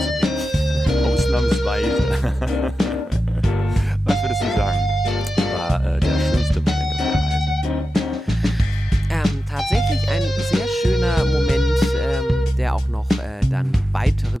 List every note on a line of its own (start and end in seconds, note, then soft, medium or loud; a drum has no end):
0.00 0.40 D2 medium
0.00 0.23 D5 medium
0.05 muted clean electric guitar stroke soft
0.21 0.41 D3 medium
0.21 0.41 F#3 medium
0.21 0.42 C4 medium
0.21 0.42 D#4 medium
0.21 0.83 C5 medium
0.21 snare medium
0.21 closed hi-hat medium
0.54 0.82 D2 medium
0.54 muted clean electric guitar stroke soft
0.54 kick medium
0.54 closed hi-hat medium
0.70 muted clean electric guitar stroke soft
0.86 1.14 C2 loud
0.86 1.02 C3 medium
0.86 1.03 D#3 medium
0.86 1.02 A#3 medium
0.86 1.01 D4 medium
0.86 2.13 A#4 medium
0.86 kick medium
0.86 closed hi-hat medium
1.02 1.18 D#3 soft
1.02 1.18 A#3 soft
1.02 1.18 D4 soft
1.18 1.89 C2 medium
1.18 muted clean electric guitar stroke soft
1.18 kick medium
1.18 snare soft
1.18 closed hi-hat medium
1.36 snare soft
1.51 muted clean electric guitar stroke soft
1.51 snare medium
1.51 closed hi-hat medium
1.67 muted clean electric guitar stroke soft
1.82 1.99 C3 medium
1.82 1.99 D#3 medium
1.82 1.98 A#3 medium
1.82 1.98 D4 medium
1.82 closed hi-hat medium
1.99 2.98 C2 medium
1.99 muted clean electric guitar stroke medium
1.99 kick medium
1.99 snare soft
2.15 closed hi-hat medium
2.31 muted clean electric guitar stroke soft
2.47 2.63 C3 medium
2.47 2.64 D#3 medium
2.47 2.63 A#3 medium
2.47 2.62 D4 medium
2.47 closed hi-hat medium
2.64 muted clean electric guitar stroke soft
2.79 2.99 C3 medium
2.79 2.99 D#3 medium
2.79 2.99 A#3 medium
2.79 3.00 D4 medium
2.79 snare loud
2.79 closed hi-hat medium
3.11 3.40 A1 medium
3.11 muted clean electric guitar stroke soft
3.11 kick medium
3.11 closed hi-hat medium
3.28 muted clean electric guitar stroke soft
3.43 3.72 G1 loud
3.43 3.60 G3 medium
3.43 3.61 A#3 medium
3.43 3.60 F4 medium
3.43 3.58 A4 medium
3.43 kick medium
3.43 closed hi-hat medium
3.59 3.76 A#3 soft
3.59 3.76 F4 soft
3.59 3.76 A4 medium
3.76 4.47 G1 medium
3.76 muted clean electric guitar stroke soft
3.76 kick medium
3.76 closed hi-hat medium
4.08 4.42 F5 loud
4.08 muted clean electric guitar stroke soft
4.08 snare loud
4.08 closed hi-hat medium
4.24 muted clean electric guitar stroke soft
4.40 4.57 G3 medium
4.40 4.57 A#3 medium
4.40 4.56 F4 medium
4.40 4.56 A4 medium
4.40 5.08 F5 medium
4.40 closed hi-hat soft
4.57 5.55 G1 medium
4.57 muted clean electric guitar stroke soft
4.57 kick medium
4.73 closed hi-hat medium
4.89 muted clean electric guitar stroke soft
5.05 5.21 G3 medium
5.05 5.21 A#3 medium
5.05 5.21 F4 medium
5.05 5.20 A4 medium
5.05 5.67 D5 medium
5.05 closed hi-hat medium
5.21 muted clean electric guitar stroke soft
5.37 5.57 G3 medium
5.37 5.57 A#3 medium
5.37 5.57 F4 medium
5.37 5.58 A4 medium
5.37 snare loud
5.37 closed hi-hat medium
5.69 5.98 C2 medium
5.69 muted clean electric guitar stroke soft
5.69 kick medium
5.69 closed hi-hat medium
5.86 muted clean electric guitar stroke soft
6.02 6.30 D2 loud
6.02 6.18 D3 medium
6.02 6.18 F#3 medium
6.02 6.18 C4 medium
6.02 6.17 D#4 medium
6.02 6.34 C5 medium
6.02 kick loud
6.02 closed hi-hat medium
6.18 6.33 F#3 soft
6.18 6.34 C4 soft
6.18 6.34 D#4 soft
6.34 7.05 D2 medium
6.34 6.45 D5 medium
6.34 muted clean electric guitar stroke soft
6.34 kick medium
6.34 closed hi-hat medium
6.50 kick medium
6.50 snare soft
6.66 7.60 F#5 medium
6.66 muted clean electric guitar stroke soft
6.66 snare medium
6.66 closed hi-hat medium
6.83 muted clean electric guitar stroke soft
6.98 7.15 D3 medium
6.98 7.15 F#3 medium
6.98 7.15 C4 medium
6.98 7.14 D#4 medium
6.98 closed hi-hat medium
7.15 8.13 D2 medium
7.15 muted clean electric guitar stroke soft
7.15 kick medium
7.30 closed hi-hat medium
7.47 muted clean electric guitar stroke soft
7.63 7.79 D3 medium
7.63 7.80 F#3 medium
7.63 7.79 C4 medium
7.63 7.78 D#4 medium
7.63 closed hi-hat medium
7.79 muted clean electric guitar stroke soft
7.95 8.14 D3 medium
7.95 8.15 F#3 medium
7.95 8.15 C4 medium
7.95 8.16 D#4 medium
7.95 snare loud
7.95 closed hi-hat medium
8.12 snare soft
8.27 8.56 A1 medium
8.27 muted clean electric guitar stroke soft
8.27 snare medium
8.43 muted clean electric guitar stroke soft
8.43 snare medium
8.60 8.88 G1 loud
8.60 kick loud
8.60 crash loud
8.92 9.62 G1 medium
8.92 kick medium
8.92 snare soft
8.92 closed hi-hat medium
9.24 snare medium
9.24 closed hi-hat medium
9.56 9.74 G5 medium
9.56 closed hi-hat medium
9.72 10.71 G1 medium
9.72 9.92 F5 medium
9.72 kick medium
9.72 snare soft
9.89 10.06 D5 medium
9.89 closed hi-hat medium
10.08 10.24 C#5 medium
10.21 10.54 C5 medium
10.21 closed hi-hat medium
10.38 snare soft
10.53 12.43 A#4 medium
10.53 snare medium
10.53 closed hi-hat medium
10.85 11.13 A#1 medium
10.85 kick medium
10.85 closed hi-hat medium
11.17 11.45 C2 loud
11.17 kick medium
11.17 closed hi-hat medium
11.49 12.19 C2 medium
11.49 kick medium
11.49 closed hi-hat medium
11.81 snare loud
11.81 closed hi-hat medium
12.13 closed hi-hat medium
12.30 13.28 C2 medium
12.30 kick medium
12.46 closed hi-hat medium
12.78 closed hi-hat medium
13.10 snare loud
13.10 closed hi-hat medium
13.42 13.70 C3 medium
13.42 kick medium
13.42 closed hi-hat medium
13.74 14.02 G1 medium
13.74 kick loud
13.74 closed hi-hat medium
14.06 14.36 G1 medium
14.06 kick medium
14.06 closed hi-hat medium
14.23 snare soft